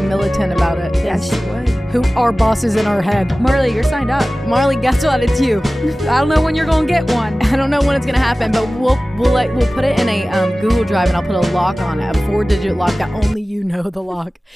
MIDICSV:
0, 0, Header, 1, 6, 480
1, 0, Start_track
1, 0, Tempo, 722892
1, 388, Time_signature, 4, 2, 24, 8
1, 8856, End_track
2, 0, Start_track
2, 0, Title_t, "Synth keys"
2, 0, Program_c, 0, 88
2, 0, Note_on_c, 0, 74, 98
2, 110, Note_off_c, 0, 74, 0
2, 126, Note_on_c, 0, 73, 89
2, 359, Note_off_c, 0, 73, 0
2, 367, Note_on_c, 0, 73, 81
2, 2031, Note_off_c, 0, 73, 0
2, 2316, Note_on_c, 0, 73, 91
2, 2549, Note_on_c, 0, 75, 94
2, 2558, Note_off_c, 0, 73, 0
2, 2793, Note_on_c, 0, 73, 91
2, 2795, Note_off_c, 0, 75, 0
2, 3018, Note_off_c, 0, 73, 0
2, 3026, Note_on_c, 0, 73, 99
2, 3505, Note_on_c, 0, 71, 93
2, 3521, Note_off_c, 0, 73, 0
2, 3959, Note_off_c, 0, 71, 0
2, 3983, Note_on_c, 0, 68, 79
2, 4207, Note_off_c, 0, 68, 0
2, 4222, Note_on_c, 0, 71, 75
2, 5876, Note_off_c, 0, 71, 0
2, 6145, Note_on_c, 0, 73, 92
2, 6368, Note_off_c, 0, 73, 0
2, 6381, Note_on_c, 0, 74, 92
2, 6625, Note_on_c, 0, 73, 94
2, 6630, Note_off_c, 0, 74, 0
2, 6850, Note_off_c, 0, 73, 0
2, 6858, Note_on_c, 0, 73, 100
2, 7341, Note_on_c, 0, 74, 101
2, 7355, Note_off_c, 0, 73, 0
2, 7822, Note_on_c, 0, 70, 83
2, 7836, Note_off_c, 0, 74, 0
2, 8046, Note_off_c, 0, 70, 0
2, 8062, Note_on_c, 0, 68, 72
2, 8856, Note_off_c, 0, 68, 0
2, 8856, End_track
3, 0, Start_track
3, 0, Title_t, "Reed electric piano"
3, 0, Program_c, 1, 4
3, 0, Control_c, 1, 64, 127
3, 0, Note_on_c, 1, 62, 45
3, 0, Note_on_c, 1, 66, 42
3, 0, Note_on_c, 1, 68, 42
3, 0, Note_on_c, 1, 70, 54
3, 369, Note_on_c, 1, 65, 59
3, 370, Note_off_c, 1, 66, 0
3, 378, Note_on_c, 1, 66, 56
3, 380, Note_off_c, 1, 62, 0
3, 382, Note_off_c, 1, 70, 0
3, 385, Note_off_c, 1, 68, 0
3, 390, Note_on_c, 1, 70, 53
3, 397, Control_c, 1, 64, 0
3, 400, Note_on_c, 1, 73, 68
3, 511, Control_c, 1, 64, 127
3, 2271, Note_off_c, 1, 65, 0
3, 2276, Note_off_c, 1, 66, 0
3, 2282, Note_off_c, 1, 70, 0
3, 2287, Note_off_c, 1, 73, 0
3, 2287, Note_on_c, 1, 63, 58
3, 2301, Note_on_c, 1, 65, 54
3, 2314, Control_c, 1, 64, 0
3, 2314, Note_on_c, 1, 68, 55
3, 2323, Note_on_c, 1, 71, 69
3, 2412, Control_c, 1, 64, 127
3, 4189, Note_off_c, 1, 63, 0
3, 4196, Note_off_c, 1, 65, 0
3, 4203, Note_off_c, 1, 68, 0
3, 4206, Note_on_c, 1, 63, 56
3, 4207, Note_off_c, 1, 71, 0
3, 4217, Note_on_c, 1, 66, 54
3, 4228, Note_on_c, 1, 82, 56
3, 4236, Control_c, 1, 64, 0
3, 4238, Note_on_c, 1, 71, 65
3, 4362, Control_c, 1, 64, 127
3, 5427, Note_on_c, 1, 78, 69
3, 5649, Note_off_c, 1, 78, 0
3, 5669, Note_on_c, 1, 80, 66
3, 5890, Note_off_c, 1, 80, 0
3, 5910, Note_on_c, 1, 83, 73
3, 6108, Note_off_c, 1, 63, 0
3, 6113, Note_off_c, 1, 66, 0
3, 6119, Note_off_c, 1, 82, 0
3, 6124, Note_off_c, 1, 71, 0
3, 6131, Note_off_c, 1, 83, 0
3, 6134, Note_on_c, 1, 62, 60
3, 6144, Note_on_c, 1, 66, 57
3, 6151, Note_on_c, 1, 68, 55
3, 6153, Control_c, 1, 64, 0
3, 6164, Note_on_c, 1, 70, 68
3, 6263, Control_c, 1, 64, 127
3, 8032, Note_off_c, 1, 62, 0
3, 8036, Note_off_c, 1, 66, 0
3, 8040, Note_off_c, 1, 68, 0
3, 8047, Note_off_c, 1, 70, 0
3, 8047, Note_on_c, 1, 63, 65
3, 8057, Note_on_c, 1, 65, 54
3, 8064, Note_on_c, 1, 68, 56
3, 8071, Control_c, 1, 64, 0
3, 8078, Note_on_c, 1, 71, 64
3, 8188, Control_c, 1, 64, 127
3, 8856, Note_off_c, 1, 63, 0
3, 8856, Note_off_c, 1, 65, 0
3, 8856, Note_off_c, 1, 68, 0
3, 8856, Note_off_c, 1, 71, 0
3, 8856, End_track
4, 0, Start_track
4, 0, Title_t, "Clean electric guitar"
4, 0, Program_c, 2, 27
4, 0, Note_on_c, 2, 46, 84
4, 0, Note_on_c, 2, 54, 78
4, 0, Note_on_c, 2, 56, 86
4, 0, Note_on_c, 2, 62, 87
4, 0, Note_on_c, 2, 66, 85
4, 126, Note_off_c, 2, 66, 0
4, 134, Note_on_c, 2, 66, 50
4, 136, Note_off_c, 2, 62, 0
4, 140, Note_off_c, 2, 46, 0
4, 144, Note_off_c, 2, 54, 0
4, 144, Note_on_c, 2, 62, 46
4, 146, Note_off_c, 2, 56, 0
4, 158, Note_on_c, 2, 56, 43
4, 377, Note_off_c, 2, 56, 0
4, 377, Note_on_c, 2, 51, 78
4, 379, Note_on_c, 2, 54, 87
4, 381, Note_off_c, 2, 66, 0
4, 382, Note_off_c, 2, 62, 0
4, 384, Note_on_c, 2, 61, 77
4, 390, Note_on_c, 2, 65, 79
4, 609, Note_off_c, 2, 65, 0
4, 617, Note_on_c, 2, 65, 54
4, 622, Note_off_c, 2, 51, 0
4, 623, Note_off_c, 2, 54, 0
4, 623, Note_off_c, 2, 61, 0
4, 631, Note_on_c, 2, 61, 50
4, 641, Note_on_c, 2, 54, 42
4, 855, Note_off_c, 2, 54, 0
4, 856, Note_on_c, 2, 51, 74
4, 857, Note_off_c, 2, 61, 0
4, 862, Note_off_c, 2, 65, 0
4, 862, Note_on_c, 2, 54, 82
4, 865, Note_on_c, 2, 61, 74
4, 873, Note_on_c, 2, 65, 88
4, 1087, Note_off_c, 2, 65, 0
4, 1095, Note_on_c, 2, 65, 57
4, 1101, Note_off_c, 2, 61, 0
4, 1102, Note_off_c, 2, 51, 0
4, 1105, Note_off_c, 2, 54, 0
4, 1108, Note_on_c, 2, 61, 53
4, 1118, Note_on_c, 2, 54, 42
4, 1336, Note_on_c, 2, 51, 60
4, 1337, Note_off_c, 2, 54, 0
4, 1341, Note_off_c, 2, 65, 0
4, 1343, Note_off_c, 2, 61, 0
4, 1345, Note_on_c, 2, 54, 68
4, 1351, Note_on_c, 2, 61, 64
4, 1357, Note_on_c, 2, 65, 72
4, 1569, Note_off_c, 2, 65, 0
4, 1577, Note_on_c, 2, 65, 59
4, 1582, Note_off_c, 2, 51, 0
4, 1584, Note_off_c, 2, 61, 0
4, 1586, Note_off_c, 2, 54, 0
4, 1592, Note_on_c, 2, 61, 55
4, 1599, Note_on_c, 2, 54, 48
4, 1816, Note_off_c, 2, 54, 0
4, 1819, Note_on_c, 2, 51, 89
4, 1822, Note_off_c, 2, 65, 0
4, 1824, Note_off_c, 2, 61, 0
4, 1824, Note_on_c, 2, 54, 87
4, 1832, Note_on_c, 2, 61, 85
4, 1833, Note_on_c, 2, 65, 89
4, 2052, Note_off_c, 2, 65, 0
4, 2060, Note_on_c, 2, 65, 54
4, 2063, Note_off_c, 2, 51, 0
4, 2063, Note_off_c, 2, 61, 0
4, 2066, Note_off_c, 2, 54, 0
4, 2071, Note_on_c, 2, 61, 53
4, 2080, Note_on_c, 2, 54, 46
4, 2303, Note_off_c, 2, 65, 0
4, 2305, Note_on_c, 2, 49, 73
4, 2308, Note_off_c, 2, 54, 0
4, 2309, Note_off_c, 2, 61, 0
4, 2311, Note_on_c, 2, 53, 80
4, 2317, Note_on_c, 2, 59, 83
4, 2321, Note_on_c, 2, 63, 83
4, 2540, Note_off_c, 2, 63, 0
4, 2546, Note_off_c, 2, 49, 0
4, 2548, Note_on_c, 2, 63, 52
4, 2549, Note_off_c, 2, 53, 0
4, 2552, Note_off_c, 2, 59, 0
4, 2562, Note_on_c, 2, 59, 43
4, 2570, Note_on_c, 2, 53, 40
4, 2780, Note_off_c, 2, 53, 0
4, 2784, Note_on_c, 2, 49, 71
4, 2785, Note_off_c, 2, 59, 0
4, 2788, Note_off_c, 2, 63, 0
4, 2788, Note_on_c, 2, 53, 75
4, 2793, Note_on_c, 2, 59, 84
4, 2798, Note_on_c, 2, 63, 82
4, 3010, Note_off_c, 2, 63, 0
4, 3018, Note_on_c, 2, 63, 48
4, 3025, Note_off_c, 2, 49, 0
4, 3025, Note_off_c, 2, 59, 0
4, 3027, Note_off_c, 2, 53, 0
4, 3033, Note_on_c, 2, 59, 45
4, 3042, Note_on_c, 2, 53, 38
4, 3255, Note_on_c, 2, 49, 58
4, 3258, Note_off_c, 2, 53, 0
4, 3262, Note_off_c, 2, 63, 0
4, 3265, Note_off_c, 2, 59, 0
4, 3266, Note_on_c, 2, 53, 58
4, 3273, Note_on_c, 2, 59, 61
4, 3278, Note_on_c, 2, 63, 63
4, 3494, Note_off_c, 2, 63, 0
4, 3501, Note_off_c, 2, 49, 0
4, 3502, Note_on_c, 2, 63, 54
4, 3505, Note_off_c, 2, 59, 0
4, 3506, Note_off_c, 2, 53, 0
4, 3513, Note_on_c, 2, 59, 51
4, 3522, Note_on_c, 2, 53, 42
4, 3738, Note_off_c, 2, 53, 0
4, 3740, Note_on_c, 2, 49, 71
4, 3741, Note_off_c, 2, 59, 0
4, 3744, Note_off_c, 2, 63, 0
4, 3746, Note_on_c, 2, 53, 85
4, 3749, Note_on_c, 2, 59, 77
4, 3754, Note_on_c, 2, 63, 81
4, 3969, Note_off_c, 2, 63, 0
4, 3977, Note_on_c, 2, 63, 52
4, 3982, Note_off_c, 2, 59, 0
4, 3983, Note_off_c, 2, 49, 0
4, 3986, Note_off_c, 2, 53, 0
4, 3990, Note_on_c, 2, 59, 47
4, 3999, Note_on_c, 2, 53, 39
4, 4217, Note_on_c, 2, 44, 81
4, 4221, Note_off_c, 2, 63, 0
4, 4222, Note_off_c, 2, 59, 0
4, 4224, Note_off_c, 2, 53, 0
4, 4224, Note_on_c, 2, 51, 74
4, 4226, Note_on_c, 2, 54, 84
4, 4230, Note_on_c, 2, 59, 85
4, 4233, Note_on_c, 2, 63, 86
4, 4453, Note_off_c, 2, 63, 0
4, 4460, Note_on_c, 2, 63, 58
4, 4461, Note_off_c, 2, 44, 0
4, 4464, Note_off_c, 2, 59, 0
4, 4465, Note_off_c, 2, 51, 0
4, 4466, Note_off_c, 2, 54, 0
4, 4472, Note_on_c, 2, 59, 48
4, 4481, Note_on_c, 2, 54, 44
4, 4696, Note_on_c, 2, 44, 83
4, 4697, Note_off_c, 2, 59, 0
4, 4699, Note_off_c, 2, 54, 0
4, 4701, Note_on_c, 2, 51, 73
4, 4703, Note_off_c, 2, 63, 0
4, 4705, Note_on_c, 2, 59, 89
4, 4707, Note_on_c, 2, 54, 80
4, 4711, Note_on_c, 2, 63, 80
4, 4930, Note_off_c, 2, 63, 0
4, 4938, Note_on_c, 2, 63, 59
4, 4939, Note_off_c, 2, 59, 0
4, 4941, Note_off_c, 2, 44, 0
4, 4943, Note_off_c, 2, 51, 0
4, 4946, Note_off_c, 2, 54, 0
4, 4947, Note_on_c, 2, 59, 52
4, 4958, Note_on_c, 2, 54, 44
4, 5181, Note_off_c, 2, 63, 0
4, 5183, Note_off_c, 2, 54, 0
4, 5183, Note_on_c, 2, 51, 64
4, 5186, Note_off_c, 2, 59, 0
4, 5191, Note_on_c, 2, 54, 72
4, 5198, Note_on_c, 2, 59, 71
4, 5206, Note_on_c, 2, 63, 69
4, 5409, Note_off_c, 2, 63, 0
4, 5417, Note_on_c, 2, 63, 65
4, 5422, Note_off_c, 2, 59, 0
4, 5424, Note_off_c, 2, 51, 0
4, 5428, Note_off_c, 2, 54, 0
4, 5430, Note_on_c, 2, 59, 56
4, 5440, Note_on_c, 2, 54, 52
4, 5661, Note_off_c, 2, 54, 0
4, 5661, Note_off_c, 2, 59, 0
4, 5661, Note_off_c, 2, 63, 0
4, 5661, Note_on_c, 2, 44, 84
4, 5665, Note_on_c, 2, 51, 84
4, 5669, Note_on_c, 2, 54, 80
4, 5669, Note_on_c, 2, 59, 98
4, 5674, Note_on_c, 2, 63, 100
4, 5886, Note_off_c, 2, 63, 0
4, 5894, Note_on_c, 2, 63, 56
4, 5895, Note_off_c, 2, 59, 0
4, 5903, Note_off_c, 2, 44, 0
4, 5903, Note_on_c, 2, 59, 55
4, 5905, Note_off_c, 2, 51, 0
4, 5907, Note_off_c, 2, 54, 0
4, 5914, Note_on_c, 2, 54, 46
4, 6127, Note_off_c, 2, 54, 0
4, 6129, Note_on_c, 2, 46, 83
4, 6135, Note_on_c, 2, 54, 73
4, 6138, Note_off_c, 2, 59, 0
4, 6139, Note_off_c, 2, 63, 0
4, 6140, Note_on_c, 2, 56, 85
4, 6145, Note_on_c, 2, 62, 90
4, 6357, Note_off_c, 2, 62, 0
4, 6365, Note_on_c, 2, 62, 55
4, 6369, Note_off_c, 2, 56, 0
4, 6376, Note_off_c, 2, 46, 0
4, 6377, Note_off_c, 2, 54, 0
4, 6377, Note_on_c, 2, 56, 53
4, 6385, Note_on_c, 2, 54, 47
4, 6606, Note_off_c, 2, 54, 0
4, 6610, Note_on_c, 2, 46, 73
4, 6611, Note_off_c, 2, 56, 0
4, 6614, Note_off_c, 2, 62, 0
4, 6614, Note_on_c, 2, 54, 81
4, 6619, Note_on_c, 2, 56, 82
4, 6622, Note_on_c, 2, 62, 84
4, 6840, Note_off_c, 2, 62, 0
4, 6848, Note_on_c, 2, 62, 54
4, 6854, Note_off_c, 2, 56, 0
4, 6857, Note_off_c, 2, 46, 0
4, 6859, Note_off_c, 2, 54, 0
4, 6862, Note_on_c, 2, 56, 41
4, 6869, Note_on_c, 2, 54, 43
4, 7090, Note_off_c, 2, 54, 0
4, 7090, Note_on_c, 2, 46, 64
4, 7096, Note_off_c, 2, 56, 0
4, 7096, Note_off_c, 2, 62, 0
4, 7098, Note_on_c, 2, 54, 59
4, 7104, Note_on_c, 2, 56, 67
4, 7111, Note_on_c, 2, 62, 65
4, 7326, Note_off_c, 2, 62, 0
4, 7334, Note_on_c, 2, 62, 53
4, 7336, Note_off_c, 2, 46, 0
4, 7340, Note_off_c, 2, 56, 0
4, 7341, Note_off_c, 2, 54, 0
4, 7348, Note_on_c, 2, 56, 49
4, 7356, Note_on_c, 2, 54, 42
4, 7574, Note_off_c, 2, 54, 0
4, 7575, Note_on_c, 2, 46, 80
4, 7578, Note_off_c, 2, 56, 0
4, 7579, Note_off_c, 2, 62, 0
4, 7582, Note_on_c, 2, 54, 80
4, 7586, Note_on_c, 2, 56, 81
4, 7590, Note_on_c, 2, 62, 78
4, 7808, Note_off_c, 2, 62, 0
4, 7816, Note_on_c, 2, 62, 49
4, 7817, Note_off_c, 2, 56, 0
4, 7819, Note_off_c, 2, 46, 0
4, 7822, Note_off_c, 2, 54, 0
4, 7825, Note_on_c, 2, 56, 48
4, 7835, Note_on_c, 2, 54, 46
4, 8059, Note_off_c, 2, 56, 0
4, 8060, Note_off_c, 2, 62, 0
4, 8063, Note_on_c, 2, 49, 78
4, 8064, Note_off_c, 2, 54, 0
4, 8067, Note_on_c, 2, 56, 80
4, 8073, Note_on_c, 2, 59, 77
4, 8076, Note_on_c, 2, 65, 93
4, 8294, Note_off_c, 2, 65, 0
4, 8302, Note_on_c, 2, 65, 51
4, 8303, Note_off_c, 2, 49, 0
4, 8304, Note_off_c, 2, 59, 0
4, 8305, Note_off_c, 2, 56, 0
4, 8312, Note_on_c, 2, 59, 49
4, 8321, Note_on_c, 2, 56, 40
4, 8538, Note_off_c, 2, 56, 0
4, 8539, Note_on_c, 2, 49, 79
4, 8542, Note_off_c, 2, 65, 0
4, 8544, Note_off_c, 2, 59, 0
4, 8546, Note_on_c, 2, 56, 84
4, 8552, Note_on_c, 2, 59, 89
4, 8555, Note_on_c, 2, 65, 88
4, 8772, Note_off_c, 2, 65, 0
4, 8780, Note_on_c, 2, 65, 60
4, 8781, Note_off_c, 2, 49, 0
4, 8784, Note_off_c, 2, 56, 0
4, 8787, Note_off_c, 2, 59, 0
4, 8795, Note_on_c, 2, 59, 55
4, 8802, Note_on_c, 2, 56, 49
4, 8856, Note_off_c, 2, 56, 0
4, 8856, Note_off_c, 2, 59, 0
4, 8856, Note_off_c, 2, 65, 0
4, 8856, End_track
5, 0, Start_track
5, 0, Title_t, "Picked electric bass"
5, 0, Program_c, 3, 34
5, 0, Note_on_c, 3, 37, 86
5, 100, Note_off_c, 3, 37, 0
5, 144, Note_on_c, 3, 37, 86
5, 338, Note_off_c, 3, 37, 0
5, 385, Note_on_c, 3, 39, 102
5, 674, Note_off_c, 3, 39, 0
5, 749, Note_on_c, 3, 41, 94
5, 845, Note_off_c, 3, 41, 0
5, 873, Note_on_c, 3, 34, 92
5, 1063, Note_off_c, 3, 34, 0
5, 1108, Note_on_c, 3, 32, 93
5, 1352, Note_off_c, 3, 32, 0
5, 1352, Note_on_c, 3, 34, 82
5, 1542, Note_off_c, 3, 34, 0
5, 1587, Note_on_c, 3, 29, 78
5, 1971, Note_off_c, 3, 29, 0
5, 2072, Note_on_c, 3, 35, 77
5, 2262, Note_off_c, 3, 35, 0
5, 2306, Note_on_c, 3, 37, 97
5, 2594, Note_off_c, 3, 37, 0
5, 2663, Note_on_c, 3, 35, 78
5, 2761, Note_off_c, 3, 35, 0
5, 2783, Note_on_c, 3, 32, 83
5, 2977, Note_off_c, 3, 32, 0
5, 3024, Note_on_c, 3, 34, 91
5, 3217, Note_off_c, 3, 34, 0
5, 3267, Note_on_c, 3, 32, 80
5, 3459, Note_off_c, 3, 32, 0
5, 3503, Note_on_c, 3, 39, 86
5, 3696, Note_off_c, 3, 39, 0
5, 3744, Note_on_c, 3, 37, 92
5, 3937, Note_off_c, 3, 37, 0
5, 3982, Note_on_c, 3, 30, 84
5, 4176, Note_off_c, 3, 30, 0
5, 4224, Note_on_c, 3, 32, 101
5, 4513, Note_off_c, 3, 32, 0
5, 4583, Note_on_c, 3, 35, 87
5, 4680, Note_off_c, 3, 35, 0
5, 4707, Note_on_c, 3, 39, 88
5, 4898, Note_off_c, 3, 39, 0
5, 4938, Note_on_c, 3, 37, 93
5, 5133, Note_off_c, 3, 37, 0
5, 5184, Note_on_c, 3, 39, 88
5, 5376, Note_off_c, 3, 39, 0
5, 5419, Note_on_c, 3, 32, 91
5, 5805, Note_off_c, 3, 32, 0
5, 5908, Note_on_c, 3, 32, 83
5, 6099, Note_off_c, 3, 32, 0
5, 6140, Note_on_c, 3, 34, 99
5, 6429, Note_off_c, 3, 34, 0
5, 6498, Note_on_c, 3, 32, 78
5, 6596, Note_off_c, 3, 32, 0
5, 6619, Note_on_c, 3, 42, 89
5, 6813, Note_off_c, 3, 42, 0
5, 6859, Note_on_c, 3, 44, 86
5, 7053, Note_off_c, 3, 44, 0
5, 7107, Note_on_c, 3, 42, 88
5, 7297, Note_off_c, 3, 42, 0
5, 7341, Note_on_c, 3, 40, 91
5, 7534, Note_off_c, 3, 40, 0
5, 7582, Note_on_c, 3, 38, 91
5, 7775, Note_off_c, 3, 38, 0
5, 7822, Note_on_c, 3, 35, 95
5, 8015, Note_off_c, 3, 35, 0
5, 8061, Note_on_c, 3, 37, 107
5, 8350, Note_off_c, 3, 37, 0
5, 8423, Note_on_c, 3, 41, 83
5, 8519, Note_off_c, 3, 41, 0
5, 8542, Note_on_c, 3, 32, 86
5, 8734, Note_off_c, 3, 32, 0
5, 8782, Note_on_c, 3, 29, 89
5, 8856, Note_off_c, 3, 29, 0
5, 8856, End_track
6, 0, Start_track
6, 0, Title_t, "Drums"
6, 144, Note_on_c, 9, 42, 75
6, 210, Note_off_c, 9, 42, 0
6, 387, Note_on_c, 9, 36, 109
6, 387, Note_on_c, 9, 42, 72
6, 453, Note_off_c, 9, 42, 0
6, 454, Note_off_c, 9, 36, 0
6, 625, Note_on_c, 9, 36, 89
6, 632, Note_on_c, 9, 42, 68
6, 691, Note_off_c, 9, 36, 0
6, 699, Note_off_c, 9, 42, 0
6, 872, Note_on_c, 9, 42, 92
6, 878, Note_on_c, 9, 38, 109
6, 938, Note_off_c, 9, 42, 0
6, 944, Note_off_c, 9, 38, 0
6, 1105, Note_on_c, 9, 36, 91
6, 1112, Note_on_c, 9, 42, 83
6, 1172, Note_off_c, 9, 36, 0
6, 1178, Note_off_c, 9, 42, 0
6, 1351, Note_on_c, 9, 42, 78
6, 1352, Note_on_c, 9, 36, 84
6, 1417, Note_off_c, 9, 42, 0
6, 1418, Note_off_c, 9, 36, 0
6, 1585, Note_on_c, 9, 36, 82
6, 1587, Note_on_c, 9, 42, 73
6, 1652, Note_off_c, 9, 36, 0
6, 1653, Note_off_c, 9, 42, 0
6, 1834, Note_on_c, 9, 38, 50
6, 1900, Note_off_c, 9, 38, 0
6, 2068, Note_on_c, 9, 45, 79
6, 2135, Note_off_c, 9, 45, 0
6, 2189, Note_on_c, 9, 43, 83
6, 2256, Note_off_c, 9, 43, 0
6, 2306, Note_on_c, 9, 36, 103
6, 2306, Note_on_c, 9, 42, 71
6, 2372, Note_off_c, 9, 42, 0
6, 2373, Note_off_c, 9, 36, 0
6, 2440, Note_on_c, 9, 38, 31
6, 2506, Note_off_c, 9, 38, 0
6, 2542, Note_on_c, 9, 36, 86
6, 2543, Note_on_c, 9, 42, 66
6, 2608, Note_off_c, 9, 36, 0
6, 2609, Note_off_c, 9, 42, 0
6, 2787, Note_on_c, 9, 42, 94
6, 2793, Note_on_c, 9, 38, 104
6, 2853, Note_off_c, 9, 42, 0
6, 2859, Note_off_c, 9, 38, 0
6, 3024, Note_on_c, 9, 42, 80
6, 3091, Note_off_c, 9, 42, 0
6, 3265, Note_on_c, 9, 42, 78
6, 3267, Note_on_c, 9, 36, 79
6, 3332, Note_off_c, 9, 42, 0
6, 3334, Note_off_c, 9, 36, 0
6, 3502, Note_on_c, 9, 36, 86
6, 3503, Note_on_c, 9, 42, 73
6, 3568, Note_off_c, 9, 36, 0
6, 3570, Note_off_c, 9, 42, 0
6, 3745, Note_on_c, 9, 42, 80
6, 3750, Note_on_c, 9, 38, 98
6, 3812, Note_off_c, 9, 42, 0
6, 3816, Note_off_c, 9, 38, 0
6, 3977, Note_on_c, 9, 42, 75
6, 4043, Note_off_c, 9, 42, 0
6, 4221, Note_on_c, 9, 42, 70
6, 4222, Note_on_c, 9, 36, 110
6, 4288, Note_off_c, 9, 36, 0
6, 4288, Note_off_c, 9, 42, 0
6, 4354, Note_on_c, 9, 38, 32
6, 4421, Note_off_c, 9, 38, 0
6, 4458, Note_on_c, 9, 36, 88
6, 4460, Note_on_c, 9, 42, 64
6, 4525, Note_off_c, 9, 36, 0
6, 4526, Note_off_c, 9, 42, 0
6, 4698, Note_on_c, 9, 42, 96
6, 4704, Note_on_c, 9, 38, 115
6, 4765, Note_off_c, 9, 42, 0
6, 4771, Note_off_c, 9, 38, 0
6, 4938, Note_on_c, 9, 36, 84
6, 4940, Note_on_c, 9, 42, 84
6, 5004, Note_off_c, 9, 36, 0
6, 5006, Note_off_c, 9, 42, 0
6, 5181, Note_on_c, 9, 42, 87
6, 5185, Note_on_c, 9, 36, 80
6, 5248, Note_off_c, 9, 42, 0
6, 5251, Note_off_c, 9, 36, 0
6, 5418, Note_on_c, 9, 42, 78
6, 5419, Note_on_c, 9, 36, 85
6, 5485, Note_off_c, 9, 42, 0
6, 5486, Note_off_c, 9, 36, 0
6, 5540, Note_on_c, 9, 42, 43
6, 5606, Note_off_c, 9, 42, 0
6, 5663, Note_on_c, 9, 42, 79
6, 5668, Note_on_c, 9, 38, 106
6, 5730, Note_off_c, 9, 42, 0
6, 5734, Note_off_c, 9, 38, 0
6, 5897, Note_on_c, 9, 42, 74
6, 5905, Note_on_c, 9, 36, 83
6, 5964, Note_off_c, 9, 42, 0
6, 5971, Note_off_c, 9, 36, 0
6, 6137, Note_on_c, 9, 42, 69
6, 6141, Note_on_c, 9, 36, 109
6, 6203, Note_off_c, 9, 42, 0
6, 6207, Note_off_c, 9, 36, 0
6, 6379, Note_on_c, 9, 36, 86
6, 6380, Note_on_c, 9, 42, 63
6, 6445, Note_off_c, 9, 36, 0
6, 6446, Note_off_c, 9, 42, 0
6, 6620, Note_on_c, 9, 42, 97
6, 6626, Note_on_c, 9, 38, 115
6, 6686, Note_off_c, 9, 42, 0
6, 6692, Note_off_c, 9, 38, 0
6, 6860, Note_on_c, 9, 42, 83
6, 6927, Note_off_c, 9, 42, 0
6, 7104, Note_on_c, 9, 42, 81
6, 7106, Note_on_c, 9, 36, 84
6, 7171, Note_off_c, 9, 42, 0
6, 7173, Note_off_c, 9, 36, 0
6, 7341, Note_on_c, 9, 36, 87
6, 7341, Note_on_c, 9, 42, 74
6, 7407, Note_off_c, 9, 36, 0
6, 7407, Note_off_c, 9, 42, 0
6, 7583, Note_on_c, 9, 42, 79
6, 7587, Note_on_c, 9, 38, 103
6, 7649, Note_off_c, 9, 42, 0
6, 7654, Note_off_c, 9, 38, 0
6, 7813, Note_on_c, 9, 42, 77
6, 7880, Note_off_c, 9, 42, 0
6, 8058, Note_on_c, 9, 42, 73
6, 8062, Note_on_c, 9, 36, 108
6, 8125, Note_off_c, 9, 42, 0
6, 8128, Note_off_c, 9, 36, 0
6, 8298, Note_on_c, 9, 42, 66
6, 8299, Note_on_c, 9, 36, 84
6, 8364, Note_off_c, 9, 42, 0
6, 8365, Note_off_c, 9, 36, 0
6, 8545, Note_on_c, 9, 42, 95
6, 8551, Note_on_c, 9, 38, 110
6, 8612, Note_off_c, 9, 42, 0
6, 8618, Note_off_c, 9, 38, 0
6, 8779, Note_on_c, 9, 36, 91
6, 8782, Note_on_c, 9, 42, 84
6, 8846, Note_off_c, 9, 36, 0
6, 8849, Note_off_c, 9, 42, 0
6, 8856, End_track
0, 0, End_of_file